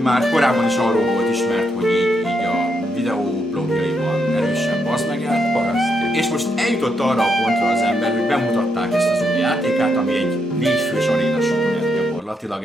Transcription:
X:1
M:12/8
L:1/8
Q:3/8=138
K:Bb
V:1 name="Native American-style wooden flute"
z d2 c3 B3 B2 z | A3 f4 z4 z | z B2 c3 d3 d2 z | f3 g4 z4 z |
z g2 f3 d3 d2 z | z e2 d3 c3 c2 z | z d2 c3 B3 B2 z |]
V:2 name="Kalimba"
z d d d g2 d g2 d3 | z A A A d2 A d2 A3 | z G G G c2 B e2 B3 | z d d d g2 B e2 B3 |
z d2 d g2 d g2 d3 | z A A A d2 A d2 A3 | z G G G c2 B e2 B3 |]
V:3 name="Kalimba"
B,2 z B,2 F2 z F2 B2 | F,2 z F,2 C2 z C2 F2 | E,2 z E,2 B, z2 G,2 G2 | B,2 z B,2 F z2 G,2 G2 |
B,2 z B,2 F2 z F2 B2 | F,2 z F,2 C2 z C2 F2 | E,2 z E,2 B, z2 G,2 G2 |]
V:4 name="Marimba"
[GA]2 z8 z2 | z12 | z12 | z12 |
z2 g e2 d E2 c d2 c | B2 d B2 A B2 G A2 G | F2 c A2 G A2 A B2 A |]
V:5 name="Marimba"
z12 | z12 | z12 | z12 |
z B,2 z F2 z F2 z B,2 | z F,2 z C2 z C2 z F,2 | z E,2 z B,2 z G,2 z G,2 |]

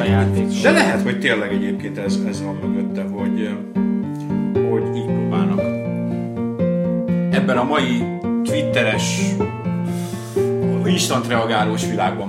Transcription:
X:1
M:4/4
L:1/16
Q:1/4=61
K:Gm
V:1 name="Nylon-string guitar"
G12- G2 z2 | [K:Bb] G3 A d4 c4 B4 | c2 B2 A4 G2 F6 |]
V:2 name="Nylon-string guitar" clef=bass
G,, [G,B,] G, [G,B,]2 [G,B,] D, [G,B,] D, [G,B,] G, [G,B,]2 [G,B,] D, [G,B,] | [K:Bb] B,, B, F, G, B, F, F B, F, B, F, G, B, F, F B, | B,, A, F, G, A, F, F A, B,, F, A, B, A, F, F A, |]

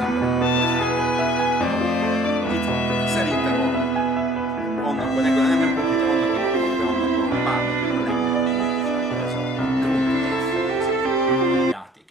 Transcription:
X:1
M:3/4
L:1/16
Q:1/4=78
K:Am
V:1 name="Violin"
z2 a2 ^g4 c3 d | e8 z4 | e12 | d4 d4 e2 f2 |
e8 d4 |]
V:2 name="Violin"
B8 d4 | B8- B3 z | e4 d4 c4 | B4 d2 e2 d2 B2 |
A8 c4 |]
V:3 name="Cello"
B,8 A,4 | ^G,4 C2 B,4 A,2 | C3 D E3 G F2 E2 | D3 C B,6 z2 |
C3 D E F G A G2 F2 |]
V:4 name="Grand piano"
E,, B,, B, E ^G B e ^g F,, F, A, D | E,, B,, B, E ^G B e ^g e B E B, | (3A,,,2 C2 E2 (3A2 c2 A2 (3C2 E,,2 C2 | (3B,,,2 D2 E2 (3^G2 d2 G2 (3D2 B,,2 D2 |
(3C,,2 C2 E2 (3A2 c2 A2 (3C2 C,2 C2 |]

